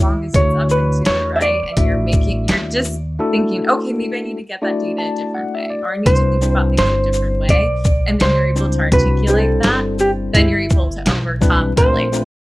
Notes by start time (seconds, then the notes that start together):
Already playing: D#2 E4
0.33 D2 A3 D4 E4 F#4 B4 C#5, kick, closed hi-hat
0.41 C#5
0.70 B4, shaker
1.05 E2 C#5, snare, closed hi-hat
1.36 E5
1.41 D5, shaker
1.63 muted upright bass stroke
1.76 A1 A3 D4 E4 F#4 E5, kick, closed hi-hat
2.12 kick, shaker
2.48 D#2, snare, closed hi-hat
2.85 shaker
3.19 A3 D4 E4 F#4 A4
4.62 A3 D4 E4 F#4 D5
4.98 A5
5.34 F#5
5.55 E5
5.70 D5
6.05 C2 G3 C4 D4 E4 B4 C5, kick, closed hi-hat
6.41 G3 C4 D4 E4 C5, shaker
6.54 B4
6.77 G1 C5, snare, closed hi-hat
7.13 shaker
7.49 B1 D5, kick, closed hi-hat
7.84 kick, shaker
8.20 C#2 C5, snare, closed hi-hat
8.55 G3 C4 D4 E4 C5, shaker
8.92 C2 G3 C4 D4 E4 F#4 B4, kick, closed hi-hat
9.27 G3 C4 D4 E4 A4 C5, shaker
9.63 G1, snare, closed hi-hat
9.99 G4, shaker
10.34 G1 E4, kick, closed hi-hat
10.70 kick, shaker
11.06 B1, snare, closed hi-hat
11.41 G3 C4 D4 E4 B4, kick, shaker
11.76 A#1 A3 C4 D4 F4 A#4 C5, kick, closed hi-hat
12.12 A3 C4 D4 F4 C5, shaker